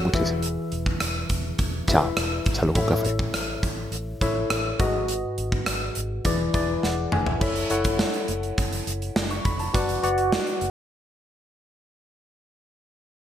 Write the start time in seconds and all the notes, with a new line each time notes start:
Already playing: F#4 A4 C#5 F#5
0.13 E1 E3 E4 G#4 B4 E5, kick, closed hi-hat
0.43 closed hi-hat
0.72 E1, closed hi-hat
0.86 kick
1.00 E1, cross-stick, closed hi-hat
1.29 E1, kick, closed hi-hat
1.58 E1, kick, closed hi-hat
1.88 E1 E4 G#4 B4 E5, kick, closed hi-hat
2.17 E1, cross-stick, closed hi-hat
2.46 G#1, kick, closed hi-hat
2.75 A1 A2 E4 A4 C#5 E5, kick, closed hi-hat
3.04 A1, closed hi-hat
3.19 kick
3.34 A1, cross-stick, closed hi-hat
3.63 A1, kick, closed hi-hat
3.92 A1, closed hi-hat
4.21 A1 E4 A4 C#5 E5, kick, closed hi-hat
4.50 A1, cross-stick, closed hi-hat
4.79 G#1 G#2 F#4 G#4 B4 D#5, kick, closed hi-hat
5.08 closed hi-hat
5.38 G#1, closed hi-hat
5.52 kick
5.66 G#1, cross-stick, closed hi-hat
5.95 G#1, closed hi-hat
6.25 E1 E3 E4 G#4 B4 D5, kick, closed hi-hat
6.54 E1 E4 G#4 B4 D5, kick, closed hi-hat
6.83 E1 F#5, snare
7.12 F1 G#5, mid tom
7.26 E5, floor tom
7.40 F#1 E4 A4 C#5 E5, kick, crash
7.56 closed hi-hat
7.70 F#1 E4 A4 C#5 F#5, closed hi-hat
7.84 kick, closed hi-hat
7.99 snare
8.14 closed hi-hat
8.28 F#1, closed hi-hat
8.43 closed hi-hat
8.58 F#1, kick, closed hi-hat
8.73 closed hi-hat
8.87 F#1, closed hi-hat
9.02 closed hi-hat
9.16 F#1, snare
9.30 C#6, closed hi-hat
9.45 F1 B5, kick, closed hi-hat
9.59 A5, closed hi-hat
9.74 F#1 F#4 B4 D5 F#5, kick, closed hi-hat
9.89 closed hi-hat
10.03 F#1 F#4 B4 D5 F#5, closed hi-hat
10.18 closed hi-hat
10.32 snare
10.47 closed hi-hat
10.61 F#1, closed hi-hat